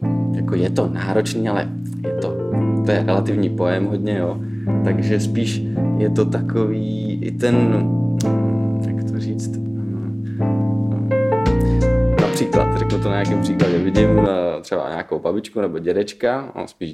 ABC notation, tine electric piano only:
X:1
M:4/4
L:1/16
Q:"Swing 16ths" 1/4=84
K:Bblyd
V:1 name="Tine electric piano"
z8 z3 [Ac] [GB] [FA]2 z | z16 | z16 | z16 |
z16 |]
V:2 name="Tine electric piano"
[B,,F,A,CD]8 z6 [A,,G,A,CDE]2- | [A,,G,A,CDE]6 z4 [A,,G,_A,=A,CE]6 | [B,,F,A,C_D=D]8 z2 [B,,F,A,CD]4 [A,,G,A,CE]2- | [A,,G,A,CE]6 z4 [A,,G,A,CD]6 |
[F,B,CD]8 z2 [F,A,C_D=D]4 [F,G,CE]2 |]